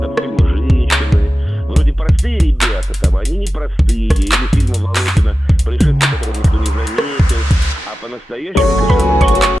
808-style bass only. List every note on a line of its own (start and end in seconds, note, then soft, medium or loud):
0.39 0.69 C#2 loud
0.70 1.11 C#2 loud
1.12 1.46 C#2 loud
1.45 1.62 G#2 loud
1.61 1.76 C#2 loud
1.76 2.08 F#1 loud
2.09 2.39 C#2 loud
2.40 3.01 F#1 loud
3.04 3.76 F#1 loud
3.79 4.09 F#1 loud
4.10 4.51 F#1 loud
4.53 5.14 F#2 loud
5.17 5.48 C#2 loud
5.49 5.79 C#2 loud
5.81 6.15 C#3 loud
6.13 6.43 B1 medium
6.44 6.85 C#2 loud
7.20 7.50 C#2 loud
7.51 7.71 C#2 loud
8.57 8.88 F#1 loud
8.90 9.20 C#2 loud
9.21 9.58 F#1 loud